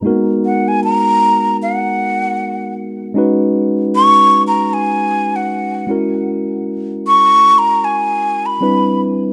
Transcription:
0.03 3.11 G#3 medium
0.03 0.11 A#3 medium
0.03 3.12 D#4 medium
0.03 3.13 F#4 medium
0.07 3.15 B3 medium
0.07 3.13 A#4 medium
0.46 0.70 F#5 medium
0.68 0.83 G#5 loud
0.84 1.57 A#5 loud
1.63 2.74 F#5 medium
3.14 5.84 G#3 medium
3.14 5.84 C#4 medium
3.14 5.85 D#4 medium
3.14 5.85 F#4 medium
3.18 5.86 B4 medium
3.96 4.43 C#6 loud
4.48 4.75 A#5 medium
4.73 5.37 G#5 loud
5.36 5.90 F#5 medium
5.87 8.56 G#3 medium
5.87 8.57 C#4 medium
5.87 8.57 E4 medium
5.87 8.58 F#4 medium
5.91 8.58 A#4 medium
7.07 7.60 C#6 loud
7.58 7.86 A#5 loud
7.84 8.47 G#5 loud
8.46 9.01 B5 medium
8.61 9.33 G3 medium
8.61 9.33 C4 medium
8.61 9.33 D4 medium
8.61 9.33 E4 medium
8.61 9.33 B4 medium

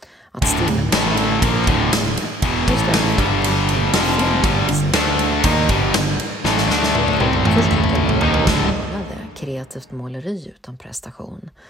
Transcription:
0.42 0.65 D1 medium
0.42 0.66 D2 medium
0.42 0.67 A2 loud
0.42 0.67 D3 loud
0.42 kick loud
0.42 ride medium
0.68 0.91 D1 medium
0.68 0.88 D2 medium
0.68 0.88 A2 medium
0.68 ride medium
0.92 1.39 A1 medium
0.92 1.42 A2 medium
0.92 1.42 E3 medium
0.92 1.42 A3 medium
0.92 snare loud
0.92 ride loud
1.17 ride medium
1.42 1.66 A#1 medium
1.42 1.67 A#2 medium
1.42 1.68 F3 medium
1.42 1.68 A#3 medium
1.42 kick medium
1.42 ride loud
1.67 1.91 D1 medium
1.67 1.92 D2 medium
1.67 1.92 A2 medium
1.67 1.93 D3 medium
1.67 kick loud
1.67 ride medium
1.93 2.16 D1 medium
1.93 2.13 D2 medium
1.93 2.13 A2 medium
1.93 snare loud
1.93 ride loud
2.17 ride medium
2.42 2.66 E1 medium
2.42 2.67 E2 medium
2.42 2.68 B2 loud
2.42 2.68 E3 loud
2.42 kick loud
2.42 ride medium
2.67 3.14 A1 medium
2.67 3.17 A2 medium
2.67 3.18 E3 loud
2.67 3.18 A3 loud
2.67 kick medium
2.67 ride medium
2.93 snare loud
2.93 ride medium
3.18 3.89 G1 medium
3.18 3.93 G2 medium
3.18 3.93 D3 medium
3.18 3.93 G3 loud
3.18 kick medium
3.18 ride medium
3.44 ride medium
3.69 ride medium
3.93 4.40 F1 medium
3.93 4.43 F2 medium
3.93 4.43 C3 medium
3.93 4.43 F3 loud
3.93 snare loud
3.93 ride medium
4.07 snare soft
4.19 ride medium
4.43 4.67 G1 medium
4.43 4.67 G2 medium
4.43 4.68 D3 medium
4.43 4.68 G3 loud
4.43 kick loud
4.43 ride medium
4.68 4.92 G1 medium
4.68 4.89 G2 medium
4.68 4.89 D3 medium
4.68 ride medium
4.93 5.40 D2 medium
4.93 5.43 D3 medium
4.93 5.44 A3 medium
4.93 5.44 D4 medium
4.93 snare loud
4.93 ride medium
5.19 ride medium
5.44 5.67 D#2 medium
5.44 5.68 D#3 medium
5.44 5.69 A#3 medium
5.44 5.69 D#4 medium
5.44 kick loud
5.44 ride loud
5.69 5.93 G1 medium
5.69 5.93 G2 medium
5.69 5.93 D3 loud
5.69 5.94 G3 loud
5.69 kick medium
5.69 ride medium
5.94 6.18 G1 medium
5.94 6.14 G2 medium
5.94 6.14 D3 medium
5.94 snare loud
5.94 ride medium
6.20 ride medium
6.44 6.68 A1 medium
6.44 6.69 A2 loud
6.44 6.69 E3 loud
6.44 6.69 A3 loud
6.44 snare medium
6.58 snare medium
6.69 7.16 D2 medium
6.69 7.20 D3 medium
6.69 7.20 A3 loud
6.69 7.20 D4 loud
6.69 snare medium
6.83 snare medium
6.95 high tom medium
7.08 high tom medium
7.19 7.44 C2 medium
7.19 7.44 C3 medium
7.19 7.45 G3 medium
7.19 7.45 C4 loud
7.19 high tom medium
7.33 mid tom medium
7.45 8.18 A1 medium
7.45 8.21 A2 medium
7.45 8.21 E3 medium
7.45 8.21 A3 loud
7.45 mid tom medium
7.58 mid tom medium
7.71 mid tom medium
7.84 mid tom medium
7.95 mid tom medium
8.09 floor tom medium
8.21 8.45 D#2 medium
8.21 8.46 D#3 medium
8.21 8.46 A#3 medium
8.21 8.47 D#4 medium
8.21 floor tom medium
8.34 floor tom medium
8.47 8.71 D1 medium
8.47 8.67 D2 medium
8.47 8.67 A2 loud
8.47 8.68 D3 loud
8.47 kick medium
8.47 snare loud
8.47 crash medium

